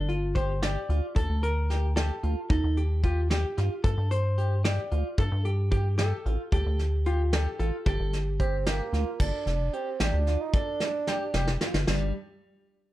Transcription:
Already playing: analog synth bass G1, clean electric guitar A4
0.09 hollow-body jazz guitar F4, closed hi-hat
0.35 clean electric guitar G4, hollow-body jazz guitar C5, kick, closed hi-hat
0.63 clean electric guitar G4, hollow-body jazz guitar D5, snare, closed hi-hat
0.89 analog synth bass D2, clean electric guitar F4, closed hi-hat
1.16 analog synth bass D2, hollow-body jazz guitar A4, clean electric guitar A4, kick, closed hi-hat
1.29 analog synth bass D2
1.43 hollow-body jazz guitar A#4, closed hi-hat
1.70 clean electric guitar G4, snare, closed hi-hat
1.96 clean electric guitar G4, hollow-body jazz guitar A4, snare, closed hi-hat
2.23 analog synth bass D2, clean electric guitar F4, closed hi-hat
2.50 analog synth bass D#2, hollow-body jazz guitar D#4, clean electric guitar A4, kick, closed hi-hat
2.64 analog synth bass D#2
2.77 hollow-body jazz guitar G4, closed hi-hat
3.04 hollow-body jazz guitar F4, clean electric guitar G4, kick, closed hi-hat
3.30 hollow-body jazz guitar G4, clean electric guitar G4, snare, closed hi-hat
3.57 analog synth bass G2, clean electric guitar F4, snare, closed hi-hat
3.84 analog synth bass G2, hollow-body jazz guitar A4, clean electric guitar A4, kick, closed hi-hat
3.98 analog synth bass G2
4.11 hollow-body jazz guitar C5, closed hi-hat
4.38 clean electric guitar G4, closed hi-hat
4.64 clean electric guitar G4, hollow-body jazz guitar D5, snare, closed hi-hat
4.91 analog synth bass D2, clean electric guitar F4, closed hi-hat
5.18 analog synth bass G2, clean electric guitar A4, hollow-body jazz guitar A4, kick, closed hi-hat
5.32 analog synth bass G2
5.45 hollow-body jazz guitar G4, closed hi-hat
5.71 hollow-body jazz guitar G4, clean electric guitar G4, kick, closed hi-hat
5.98 clean electric guitar G4, hollow-body jazz guitar A4, snare, closed hi-hat
6.26 analog synth bass A1, clean electric guitar F4, closed hi-hat
6.52 analog synth bass D2, hollow-body jazz guitar G4, clean electric guitar A4, kick, closed hi-hat
6.66 analog synth bass D2
6.79 snare, closed hi-hat
7.06 hollow-body jazz guitar F4, clean electric guitar G4, closed hi-hat
7.33 clean electric guitar G4, hollow-body jazz guitar A4, snare, closed hi-hat
7.59 analog synth bass A1, clean electric guitar F4, hollow-body jazz guitar A4, closed hi-hat
7.86 analog synth bass G1, hollow-body jazz guitar G4, clean electric guitar A4, kick, closed hi-hat
8.00 analog synth bass G1
8.13 snare, closed hi-hat
8.40 bassoon C4, clean electric guitar G4, kick, closed hi-hat
8.67 bassoon A#3, clean electric guitar G4, snare, closed hi-hat
8.93 analog synth bass D2, clean electric guitar F4, snare, closed hi-hat
9.20 analog synth bass G1, bassoon D4, clean electric guitar A4, kick, crash
9.46 analog synth bass F1, snare, closed hi-hat
9.73 bassoon C4, clean electric guitar G4, closed hi-hat
10.00 analog synth bass A1, bassoon D4, clean electric guitar G4, snare, closed hi-hat
10.13 analog synth bass D2
10.27 clean electric guitar F4, snare, closed hi-hat
10.41 bassoon D#4
10.53 bassoon D4, clean electric guitar A4, kick, closed hi-hat
10.80 snare
11.07 clean electric guitar G4, snare
11.34 analog synth bass F1, clean electric guitar G4, snare
11.47 snare
11.61 clean electric guitar F4, snare
11.74 analog synth bass G1, snare
11.87 analog synth bass G1, clean electric guitar G3, bassoon D4, snare, crash

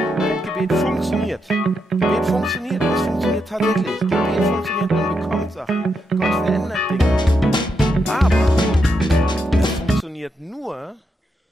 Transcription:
Already playing: tine electric piano D#3 F#3 A3 C#4, horn section F#3 C#4 D#4 F#4
0.08 muted clean electric guitar stroke
0.17 clean electric guitar F#3 A4 C#5 D#5, horn section A3 D#4 F#4 A4
0.34 muted clean electric guitar stroke
0.44 clean electric guitar A4 C#5 D#5, muted clean electric guitar stroke
0.60 clean electric guitar F#3, muted clean electric guitar stroke
0.70 tine electric piano E2 F#3 G#3 B3 D4, clean electric guitar E3 F#4 G#4 D5
0.88 muted clean electric guitar stroke
0.98 muted clean electric guitar stroke
1.13 clean electric guitar G#3 F#4 G#4 E5
1.23 muted clean electric guitar stroke
1.50 clean electric guitar G#3 F#4 G#4 E5
1.65 clean electric guitar F#3, muted clean electric guitar stroke
1.75 muted clean electric guitar stroke
1.92 clean electric guitar F#3, muted clean electric guitar stroke
2.02 tine electric piano E2 F#3 G#3 B3 D4, clean electric guitar G#3 F#4 G#4 E5
2.18 muted clean electric guitar stroke
2.28 clean electric guitar F#3, muted clean electric guitar stroke
2.43 clean electric guitar F#4 G#4 D5
2.54 muted clean electric guitar stroke
2.70 clean electric guitar F#3, muted clean electric guitar stroke
2.79 tine electric piano E2 F#3 G#3 B3 D4, clean electric guitar E3 F#4 G#4 D5, horn section D4 G#4 B4 D5
2.97 muted clean electric guitar stroke
3.08 muted clean electric guitar stroke
3.22 clean electric guitar G#3 F#4 G#4 D5, horn section B3 F#4 G#4 B4
3.35 muted clean electric guitar stroke
3.60 clean electric guitar G#3 F#4 G#4 D5, horn section A3 C#4 E4 A4
3.76 clean electric guitar F#3, muted clean electric guitar stroke
3.86 horn section B3 F#4 G#4 B4, muted clean electric guitar stroke
4.01 clean electric guitar F#3, muted clean electric guitar stroke
4.11 tine electric piano E2 F#3 G#3 B3 D4, clean electric guitar G#3 F#4, horn section A3 C#4 E4 A4
4.15 clean electric guitar G#4 D5
4.31 muted clean electric guitar stroke
4.37 clean electric guitar F#3 F#4, horn section G#3 B3 D4 G#4
4.42 clean electric guitar G#4 D5
4.56 muted clean electric guitar stroke
4.65 clean electric guitar F#4 G#4 D5, muted clean electric guitar stroke
4.81 clean electric guitar F#3, muted clean electric guitar stroke
4.90 tine electric piano E2 F#3 G#3 B3 D4, clean electric guitar E3 F#4 G#4 D5
5.07 muted clean electric guitar stroke
5.18 muted clean electric guitar stroke
5.33 clean electric guitar G#3 F#4 G#4 E5
5.43 muted clean electric guitar stroke
5.69 clean electric guitar G#3 F#4 G#4 E5
5.85 clean electric guitar F#3, muted clean electric guitar stroke
5.96 muted clean electric guitar stroke
6.12 clean electric guitar F#3, muted clean electric guitar stroke
6.21 tine electric piano E2 F#3 G3 B3 D4, clean electric guitar G#3 F#4 G#4 E5
6.28 tine electric piano G#3
6.39 muted clean electric guitar stroke
6.48 clean electric guitar F#3, muted clean electric guitar stroke
6.65 muted clean electric guitar stroke
6.74 clean electric guitar F#4 G#4 D5, muted clean electric guitar stroke
6.90 clean electric guitar F#3, muted clean electric guitar stroke
6.99 slap bass B1, tine electric piano F#3 A3 C#4 D#4, clean electric guitar B3 D#4 A4 C#5, horn section D#4 F#4 A4 D#5, kick, closed hi-hat, muted conga
7.16 muted clean electric guitar stroke, snare
7.27 muted clean electric guitar stroke, kick, closed hi-hat
7.42 slap bass C#2, clean electric guitar A3 D#4 A4 C#5, horn section B3 D#4 F#4 B4
7.52 muted clean electric guitar stroke, snare, closed hi-hat, high conga
7.69 muted slap bass stroke
7.79 slap bass F#1, horn section A3 D#4 F#4 A4, clean electric guitar A3 D#4 A4 C#5, snare, closed hi-hat, low conga
7.95 clean electric guitar F#3, muted clean electric guitar stroke
8.05 horn section F#3 C#4 D#4 F#4, muted clean electric guitar stroke, closed hi-hat, muted conga
8.21 clean electric guitar F#3, muted clean electric guitar stroke, kick
8.30 tine electric piano F#3 A3 C#4 D#4, horn section F#3 C#4 D#4 F#4, clean electric guitar A3 D#4 A4 C#5, kick, open hi-hat, muted conga
8.46 muted clean electric guitar stroke, kick
8.56 clean electric guitar F#3 D#4 A4 C#5, horn section A3 D#4 F#4 A4, snare, closed hi-hat, high conga
8.72 muted clean electric guitar stroke, kick, high conga
8.83 slap bass A1, clean electric guitar D#4 A4 C#5, muted clean electric guitar stroke, closed hi-hat, high conga
8.99 slap bass D#2, clean electric guitar F#3, muted clean electric guitar stroke, snare
9.10 slap bass E2, clean electric guitar E3 F#4 G#4 D5, tine electric piano F#3 G#3 B3 D4, kick, closed hi-hat, muted conga
9.26 muted clean electric guitar stroke, snare
9.36 muted clean electric guitar stroke, closed hi-hat, muted conga
9.52 slap bass F#2, clean electric guitar G#3 F#4 G#4 E5, kick
9.62 muted clean electric guitar stroke, snare, closed hi-hat, high conga
9.78 muted slap bass stroke
9.88 slap bass B1, clean electric guitar G#3 F#4 G#4 E5, closed hi-hat, low conga

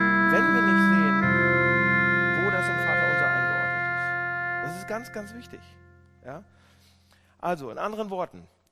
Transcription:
Already playing: harp C2 G3 A#3, oboe E4
0.09 harp E4
0.47 harp G3
0.85 harp E4
1.21 harp F2 C3, oboe F4
2.76 harp G#4 C5
2.80 harp F5

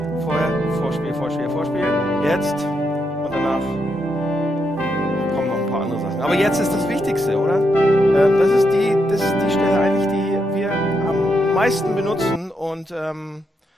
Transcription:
Already playing: euphonium E3
0.11 french horn B3
0.28 bass trombone F#1, french horn A3, trumpet C5 D5
1.06 euphonium D3, french horn D4
1.45 euphonium C3
1.81 bass trombone G1, euphonium B2, trumpet B4 D5
2.19 euphonium D3
3.30 bass trombone C2, euphonium C3, french horn E4, trumpet G4 C5
3.68 euphonium E3
4.04 french horn D4
4.77 bass trombone G1, french horn C4, trumpet G4 C5
5.52 euphonium G3
5.88 euphonium E3, french horn C4
6.25 bass trombone B1, euphonium D3, french horn D4, trumpet G4 F5
6.63 euphonium F3
7.01 euphonium D3, french horn G4
7.74 bass trombone C2, euphonium E3, trumpet G4 E5
8.11 euphonium D3
8.47 euphonium C3
8.83 euphonium E3
9.18 bass trombone B1, euphonium G3, french horn D4, trumpet B4 G5
10.69 bass trombone B1, euphonium E3, french horn G4, trumpet B4 G5
11.09 euphonium D3
11.46 euphonium E3
11.81 euphonium D3, french horn F#4
12.18 bass trombone C2, euphonium C3, french horn E4, trumpet A4 E5

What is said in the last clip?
Vorher Vorspiel, Vorspiel, Vorspiel. Jetzt und danach kommen noch ein paar andere Sachen. Aber jetzt ist das Wichtigste, oder? Ähm, das ist die, das die Stelle eigentlich, die wir am meisten benutzen und ähm,